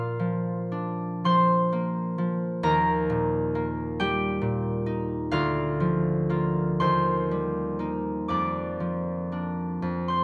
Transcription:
0.00 2.65 A#2 medium
0.00 0.18 F3 soft
0.00 0.41 A#3 soft
0.00 0.43 D4 soft
0.00 2.66 F4 medium
0.00 0.48 A#4 medium
0.00 2.65 F5 loud
0.00 0.47 A#5 medium
0.19 1.23 F3 medium
0.72 2.65 D4 medium
1.24 2.17 F3 medium
1.24 2.66 C5 medium
1.24 3.58 C6 loud
1.72 3.54 A#3 medium
2.18 2.66 F3 medium
2.63 5.35 D#2 medium
2.63 6.55 A#4 medium
2.63 6.54 A#5 loud
3.10 4.40 A#2 medium
3.55 6.28 A#3 medium
4.00 5.35 G3 medium
4.00 5.36 G4 medium
4.00 5.35 G5 loud
4.41 5.34 A#2 medium
4.86 5.35 D#4 medium
5.31 6.84 D2 medium
5.31 6.29 F4 medium
5.31 6.84 F5 loud
5.80 6.84 F3 medium
6.29 7.78 A#3 medium
6.29 6.84 F4 medium
6.80 8.32 D#2 medium
6.80 8.32 C5 medium
6.80 9.35 C6 loud
7.31 8.33 G3 medium
7.79 9.30 A#3 soft
7.79 8.33 D#4 medium
8.28 9.81 F2 medium
8.28 10.08 D5 medium
8.28 10.07 D6 medium
8.80 10.23 F3 soft
9.32 9.86 A#3 soft
9.32 9.86 D4 soft
9.82 10.23 F2 medium
10.08 10.23 C5 medium
10.08 10.23 C6 medium

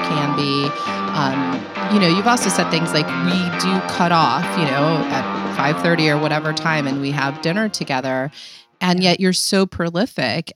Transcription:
0.00 0.41 F2 loud
0.00 1.93 G4 medium
0.00 1.94 A#4 medium
0.00 0.63 D5 loud
0.00 1.94 D5 medium
0.17 kick loud
0.17 ride loud
0.40 0.60 G2 medium
0.40 kick medium
0.40 ride medium
0.63 1.27 D5 medium
0.63 snare medium
0.63 ride medium
0.85 1.31 G2 loud
0.85 kick medium
0.85 ride medium
1.08 kick loud
1.08 ride medium
1.30 1.53 F2 loud
1.30 kick medium
1.30 ride medium
1.52 1.71 G2 medium
1.52 snare loud
1.52 ride medium
1.75 1.97 G2 loud
1.75 ride medium
1.96 2.42 G2 loud
1.96 5.53 G4 medium
1.96 5.54 A#4 medium
1.96 2.20 D5 medium
1.96 kick loud
1.96 ride loud
2.01 5.54 D5 medium
2.18 2.36 F5 loud
2.18 kick medium
2.18 ride medium
2.37 2.60 G5 loud
2.41 3.09 F2 loud
2.41 snare loud
2.41 ride medium
2.62 3.27 F5 loud
2.62 kick medium
2.62 ride medium
2.85 kick loud
2.85 ride medium
3.08 3.31 C3 loud
3.08 kick medium
3.08 ride medium
3.28 3.50 G2 medium
3.28 3.46 F5 medium
3.28 snare loud
3.28 ride loud
3.48 3.53 F5 medium
3.53 3.98 F2 loud
3.53 5.07 G5 loud
3.53 ride medium
3.76 kick loud
3.76 ride loud
3.98 4.18 G2 medium
3.98 kick medium
3.98 ride medium
4.22 snare loud
4.22 ride medium
4.43 4.66 G2 loud
4.43 4.66 F5 medium
4.43 kick medium
4.43 ride medium
4.66 5.11 C#3 loud
4.66 5.09 G5 medium
4.66 kick loud
4.66 snare medium
4.79 snare medium
5.01 snare medium
5.08 5.56 G2 loud
5.08 5.52 A#5 medium
5.08 snare medium
5.35 snare loud
5.45 snare medium
5.54 6.01 F2 medium
5.54 9.13 F4 medium
5.54 9.14 C5 medium
5.54 8.94 F5 medium
5.54 kick loud
5.54 ride loud
5.77 kick medium
5.77 ride medium
6.01 6.68 D#3 loud
6.01 snare loud
6.01 ride medium
6.23 kick medium
6.23 ride medium
6.45 kick loud
6.45 ride medium
6.68 6.91 A#2 medium
6.68 kick medium
6.68 ride medium
6.90 7.09 F2 medium
6.90 snare loud
6.90 ride medium
7.13 7.59 D#3 loud
7.13 ride medium
7.35 kick loud
7.35 ride medium
7.57 7.77 F2 medium
7.57 kick medium
7.57 ride medium
7.81 snare loud
7.81 ride medium
8.04 8.27 F2 loud
8.04 kick medium
8.04 ride medium
8.25 8.72 A#2 loud
8.25 kick loud
8.25 ride medium
8.49 8.62 A#5 medium
8.49 kick medium
8.49 ride medium
8.61 8.71 A5 medium
8.73 9.18 F2 medium
8.73 8.95 G5 medium
8.73 snare loud
8.73 ride medium
8.95 9.16 F5 medium
8.95 ride medium

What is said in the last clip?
can be. Um, you know you've also said things like we do cut off you know at 5.30 or whatever time and we have dinner together and yet you're so prolific